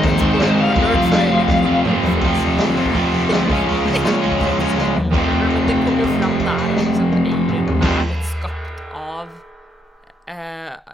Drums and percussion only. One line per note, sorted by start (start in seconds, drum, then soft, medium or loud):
0.03 kick loud
0.03 crash medium
0.22 kick medium
0.40 snare loud
0.40 crash medium
0.76 kick loud
0.76 crash medium
0.94 kick medium
1.11 snare loud
1.11 crash medium
1.48 kick loud
1.48 snare medium
1.85 mid tom loud
2.03 floor tom loud
2.21 kick loud
2.21 open hi-hat medium
2.40 open hi-hat medium
2.59 snare loud
2.59 open hi-hat medium
2.77 open hi-hat medium
2.86 kick medium
2.95 kick medium
2.95 open hi-hat medium
3.14 open hi-hat medium
3.32 snare loud
3.32 open hi-hat medium
3.50 kick loud
3.50 open hi-hat medium
3.69 open hi-hat medium
3.87 open hi-hat medium
4.05 snare loud
4.05 open hi-hat medium
4.23 open hi-hat medium
4.32 kick medium
4.41 kick medium
4.41 open hi-hat medium
4.60 open hi-hat medium
4.78 snare medium
4.96 floor tom medium
5.13 kick loud
5.13 crash medium
5.32 kick medium
5.32 crash soft
5.50 crash soft
5.68 kick medium
5.68 crash soft
5.87 crash soft
6.04 kick medium
6.04 crash soft
6.22 crash soft
6.40 kick medium
6.40 crash soft
6.58 crash medium
6.77 snare medium
6.95 high tom medium
7.12 high tom loud
7.31 mid tom loud
7.49 mid tom loud
7.68 floor tom loud
7.82 kick loud
7.82 snare medium
7.82 crash loud